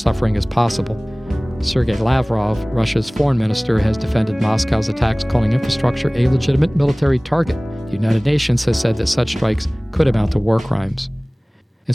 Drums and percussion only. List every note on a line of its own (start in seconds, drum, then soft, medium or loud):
0.06 kick loud
0.06 closed hi-hat medium
0.36 kick medium
0.36 closed hi-hat medium
0.67 snare loud
0.67 closed hi-hat medium
0.98 closed hi-hat medium
1.30 kick medium
1.30 closed hi-hat medium
1.60 kick medium
1.60 closed hi-hat medium
1.81 kick medium
1.91 snare loud
1.91 closed hi-hat medium
2.11 kick loud
2.22 closed hi-hat medium
2.53 closed hi-hat medium
2.83 closed hi-hat medium
3.15 snare loud
3.15 closed hi-hat medium
3.46 open hi-hat soft
3.78 kick medium
3.78 closed hi-hat medium
3.98 snare soft
4.08 kick medium
4.08 closed hi-hat medium
4.39 snare loud
4.39 closed hi-hat medium
4.59 kick loud
4.70 kick medium
4.70 closed hi-hat medium
5.01 kick loud
5.01 closed hi-hat medium
5.31 kick medium
5.31 closed hi-hat medium
5.62 snare loud
5.62 closed hi-hat medium
5.93 closed hi-hat medium
6.25 kick medium
6.25 closed hi-hat medium
6.55 kick medium
6.55 closed hi-hat medium
6.86 snare loud
6.86 closed hi-hat medium
7.06 kick loud
7.17 closed hi-hat medium
7.49 kick loud
7.49 closed hi-hat medium
7.78 closed hi-hat medium
8.09 snare loud
8.09 closed hi-hat medium
8.41 closed hi-hat medium
8.73 kick medium
8.73 closed hi-hat loud
8.93 snare soft
9.03 kick medium
9.03 closed hi-hat medium
9.34 snare loud
9.34 closed hi-hat medium
9.54 kick loud
9.65 kick medium
9.65 closed hi-hat medium
9.96 kick loud
9.96 closed hi-hat medium
10.26 kick loud
10.26 closed hi-hat medium
10.57 snare loud
10.57 closed hi-hat medium
10.89 closed hi-hat medium